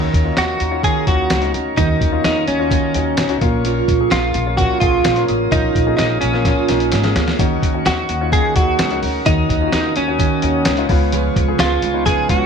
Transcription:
Already playing: D#3 A#3 C#4 D#4 F#4 A#4 D#5 A#5 C#6
0.14 D#2, kick, closed hi-hat
0.25 C#4 D#4 F4
0.37 D#2 C#4 F#4 A#4, snare, closed hi-hat
0.59 D#2 C#4 F#4 A#4, closed hi-hat
0.71 C#4 D#4 F4
0.83 D#3 A#3 C#4 F#4 G#4 A#4, kick, closed hi-hat
1.06 D#2 C#4 D#4 F4 F#4, kick, closed hi-hat
1.30 C#2 A#3 C#4 F#4 A#4, snare, closed hi-hat
1.42 C#4 D#4 F#4, closed hi-hat
1.54 D2 C#4 F#4 A#4, closed hi-hat
1.77 D#2 D#3 A#3 C#4 D#4 F#4 A#4, kick, closed hi-hat
2.01 D#2, kick, closed hi-hat
2.12 C#4 D#4 F4
2.24 D#2 A#3 C#4 D#4 F#4 A#4, snare, closed hi-hat
2.47 D#2 C#4 F#4 A#4, closed hi-hat
2.60 C#4 D#4 F4
2.70 D#3 A#3 C#4 F#4 A#4, kick, closed hi-hat
2.94 D#2 C#4 D#4 F#4, closed hi-hat
3.17 C#2 A#3 C#4 F#4 A#4, snare, closed hi-hat
3.29 C#4 D#4 F#4, closed hi-hat
3.41 A#1 A#2 A#3 C#4 F4 A#4 C#5 F5, kick, closed hi-hat
3.64 A#2 F3 A#3 C#4 F4 A#4, closed hi-hat
3.88 A#1, kick, closed hi-hat
4.00 A#3 C#4 G#4
4.11 A#1 A#3 F4 A#4, snare, closed hi-hat
4.34 A#1, closed hi-hat
4.47 A#3 C#4 F4
4.57 A#2 F3 A#3 C#4 F4 F#4 A#4, kick, closed hi-hat
4.80 A#1 A#3 C#4 F4 G#4, kick, closed hi-hat
5.04 A#1 A#3 C#4 F4 A#4, snare, closed hi-hat
5.16 A#3 C#4 F4, closed hi-hat
5.28 A1 A#2 A#3 C#4 F4 A#4 D#6, closed hi-hat
5.51 A#1 A#2 F3 A#3 C#4 D#4 F4 A#4, kick, closed hi-hat
5.75 A#1, kick, closed hi-hat
5.87 A#3 C#4 G#4
5.97 A#1 A#3 C#4 D#4 F4, snare, closed hi-hat
6.21 A#1 A#3 C#4 F4 A#4, closed hi-hat
6.33 A#3 C#4 F4, snare
6.45 A#2 F3 A#3 C#4 F4 A#4, kick, snare, closed hi-hat
6.69 A#1 A#3 C#4 D#4, snare, closed hi-hat
6.80 closed hi-hat
6.91 G#1 A#3 C#4 F4 A#4, snare, closed hi-hat
7.04 A#3 C#4 G#4, snare, closed hi-hat
7.15 D2 A#3 C#4 F4 A#4, snare, closed hi-hat
7.28 snare
7.39 D#2 D#3 A#3 C#4 D#4 F#4 A#4 D#5 F#5 C#6, kick, closed hi-hat
7.62 D#2, kick, closed hi-hat
7.74 C#4 D#4 F#4
7.85 D#2 A#3 C#4 F#4 A#4, snare, closed hi-hat
8.09 D#2, closed hi-hat
8.21 C#4 D#4 F4
8.32 D#3 A#3 C#4 F#4 G#4 A#4, kick, closed hi-hat
8.56 D#2 C#4 D#4 F#4 G#4, kick, closed hi-hat
8.79 C#2 A#3 C#4 F#4 A#4, snare, closed hi-hat
8.90 C#4 D#4 F#4, closed hi-hat
9.02 D2 C#4 F#4 A#4, open hi-hat
9.25 D#2 D#3 A#3 C#4 D#4 F#4 A#4 D#6, kick, closed hi-hat
9.49 D#2, kick, closed hi-hat
9.61 C#4 D#4 F4
9.67 F#4
9.72 D#2 A#3 C#4 D#4 F#4 A#4, snare, closed hi-hat
9.96 D#2 C#4 F#4 A#4, closed hi-hat
10.08 C#4 D#4 F#4
10.19 D#3 A#3 C#4 F#4 A#4, kick, closed hi-hat
10.42 D#2 C#4 D#4 F#4, closed hi-hat
10.65 C#2 A#3 C#4 F#4 A#4, snare, closed hi-hat
10.77 C#4 D#4 F4, closed hi-hat
10.88 C#2 C#3 G#3 B3 C#4 F4 B4 F5 G#5 C#6, kick, open hi-hat
11.12 C#3 F3 G#3 C#4 F4 B4, closed hi-hat
11.36 C#2, kick, closed hi-hat
11.48 B3 C#4 G#4
11.59 C#2 G#3 C#4 F4 B4, snare, closed hi-hat
11.82 C#2 G#3 C#4 F4 B4, closed hi-hat
11.94 B3 C#4 D#4
12.05 C#3 F3 G#3 C#4 F4 G#4 B4, kick, closed hi-hat
12.29 C#2 B3 C#4 F4 F#4, kick, closed hi-hat

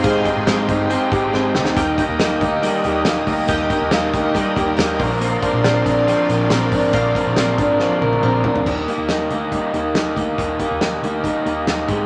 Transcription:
Already playing: G#3 C4 D#4 G4 G#4 C5 D#5 F5 G5 C6
0.03 G#1 G#3 C4 D#4 G4 G#4 C5 D#5 F5, kick, closed hi-hat
0.24 C4 D#4 G4 G#4 C5 D#5 G5, kick, closed hi-hat
0.37 G#1
0.46 G#1 G#3 C4 D#4 G4 G#4 C5 D#5 A#5, snare, closed hi-hat
0.69 G1 C4 D#4 G4, kick, closed hi-hat
0.90 G#3 C4 D#4 G4 G#4 C5 D#5 G5, closed hi-hat
1.12 G#1 C4 D#4 G4, kick, closed hi-hat
1.33 G#1 G#3 C4 D#4 G4 G#4 C5 D#5 G5, snare
1.54 D2 C4 D#4 G4, snare
1.65 snare
1.76 D#2 D#3 G3 A#3 D#4 G4 A#4 D#5 G5 D#6, kick, closed hi-hat
1.97 A#3 D#4 G4 A#4 D#5 G5, kick, closed hi-hat
2.09 D#2
2.19 D#2 G3 A#3 D#4 G4 A#4 D#5 G5, snare, closed hi-hat
2.41 D2 A#3 D#4 G4, kick, closed hi-hat
2.62 D#3 G3 A#3 D#4 G4 A#4 D#5 G5, snare, closed hi-hat
2.84 D#2 A#3 D#4 G4, closed hi-hat
3.05 D#2 G3 A#3 D#4 G4 A#4 D#5 F5, snare, closed hi-hat
3.26 D2 A#3 D#4 G4, kick, open hi-hat
3.48 D#2 D#3 G3 A#3 D#4 G4 A#4 D#5 G5, kick, closed hi-hat
3.70 A#3 D#4 G4 A#4 D#5 G5, kick, closed hi-hat
3.81 D#2
3.91 D#2 G3 A#3 D#4 G4 A#4 D#5 F5, snare, closed hi-hat
4.14 D2 A#3 D#4 G4, kick, closed hi-hat
4.34 D#3 G3 A#3 D#4 G4 A#4 D#5 G5, kick, snare, closed hi-hat
4.56 D#2 A#3 D#4 G4, kick, closed hi-hat
4.76 D#2 G3 A#3 D#4 G4 A#4 D#5 G5, snare, closed hi-hat
4.81 G4
4.98 A#1 A#2 F3 C4 D4 A#4 C5 D5 F5 C6, kick, open hi-hat
5.21 A#2 D3 F3 C4 D4 A#4, closed hi-hat
5.42 F3 C4 D4 A#4 C5 D5 F5, kick, closed hi-hat
5.53 A#1
5.64 A#1 F3 C4 D4 A#4 C5 D5 G5, snare, closed hi-hat
5.84 A#1 F3 C4 D4 A#4, kick, closed hi-hat
6.07 A#2 D3 F3 C4 D4 A#4 C5 D5 G5, snare, closed hi-hat
6.28 A#1 F3 C4 D4 A#4, closed hi-hat
6.50 A#1 F3 C4 D4 A#4 C5 D5 G5, snare, closed hi-hat
6.72 G#1 F3 C4 D4 A#4, kick, open hi-hat
6.93 A#1 A#2 D3 F3 C4 D4 A#4 C5 D5 F5, kick, closed hi-hat
7.15 F3 C4 D4 A#4 C5 D5 F5, kick, closed hi-hat
7.26 A#1
7.36 A#1 F3 C4 D4 A#4 C5 D5 F5, snare, closed hi-hat
7.58 G#1 F3 C4 D4 A#4, kick, closed hi-hat
7.79 A#2 D3 F3 C4 D4 A#4 C5 D5 F5, snare
8.00 A#1 F3 C4 D4 A#4, high tom
8.13 high tom
8.22 A#1 F3 C4 D4 A#4 C5 D5 F5, mid tom
8.44 D2 F3 C4 D4 A#4, floor tom
8.56 floor tom
8.66 D#2 D#3 G3 A#3 D#4 G4, kick, crash
8.88 A#3 D#4 G4, closed hi-hat
8.98 D#2
9.09 D#2 D#3 G3 A#3 D#4 G4, snare, closed hi-hat
9.30 D2 A#3 D#4 G4, closed hi-hat
9.52 G3 A#3 D#4 G4, kick, closed hi-hat
9.73 D#2 A#3 D#4 G4, closed hi-hat
9.95 D#2 D#3 G3 A#3 D#4 G4, snare, closed hi-hat
10.16 D2 A#3 D#4 G4, kick, closed hi-hat
10.38 D#2 D#3 G3 A#3 D#4 G4, kick, closed hi-hat
10.59 A#3 D#4 G4, kick, closed hi-hat
10.71 D#2
10.80 D#2 D#3 G3 A#3 D#4 G4, snare, closed hi-hat
11.02 D2 A#3 D#4 G4, closed hi-hat
11.24 G3 A#3 D#4 G4, kick, closed hi-hat
11.45 D#2 A#3 D#4 G4, closed hi-hat
11.66 D#2 D#3 G3 A#3 D#4 G4, snare, closed hi-hat
11.88 G#1 G#3 C4 D#4 G4, kick, closed hi-hat

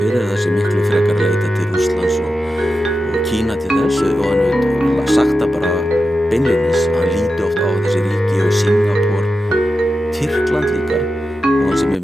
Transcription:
Already playing: G#2 F#4
0.10 B4
0.36 G#4
0.65 F#4
0.92 G#4
1.20 F#4 A#4
1.74 D#2 F#4 A#4
2.03 A#4
2.58 F#4 G#4
2.85 F#4 G#4
3.14 A#4
3.41 A#4
3.69 C#2 C#4 G#4
3.97 E4
4.24 B4
4.52 B3 A#4
4.81 C#4
5.07 D#4 G#4
5.63 E2 G#4
5.91 B4
6.45 F#4 B4
6.74 G#4
7.02 A#4
7.30 G#4
7.56 G#2 F#4 G#4
7.85 B4
8.11 A#4
8.39 F#4 G#4
8.67 G#4
8.95 A#4
9.51 D#2 F#4 A#4
9.79 A#4
10.27 G#4
10.33 F#4
10.63 G#4
10.90 A#4
11.43 C#2 C#4 G#4
11.72 E4

